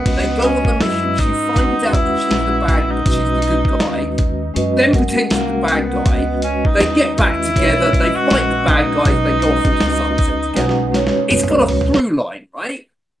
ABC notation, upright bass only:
X:1
M:4/4
L:1/16
Q:"Swing 16ths" 1/4=80
K:C#dor
V:1 name="Upright bass" clef=bass
C,,3 z F,,2 G,,2 D,,3 z A,,,4 | B,,,3 z D,,4 F,,3 z ^B,,,4 | C,,3 z D,,4 B,,,3 z A,,,4 | B,,,3 z C,,4 B,,,3 z ^B,,,4 |]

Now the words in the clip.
They go on a mission. She finds out that she's the bad she's the good guy, then potentially the bad guy. They get back together, they fight the bad guys, they go off into the sunset together. It's got a through line, right?